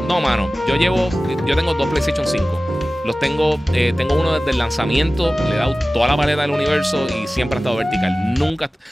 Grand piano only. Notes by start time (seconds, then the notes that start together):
0.69 C3 F3 A#3 D#4 A4
1.12 D3 G3 C4 F4 G4
1.83 D3 G3 C4 F4 A#4
2.25 D3 G3 C4 F4 C5
2.68 D3 G3 C4 F4 A#4
3.68 D3 G3 C4 F4 A#4
4.10 D3 G3 C4 F4 A#4
4.81 D3 G3 C4 F4 A#4
5.39 D3 G3 C4 F4 A#4
6.09 D3 G3 C4 F4 A#4
6.94 F#3 C4 F4 A#4 C#5
7.37 C#3 F#3 C4 F4 G#4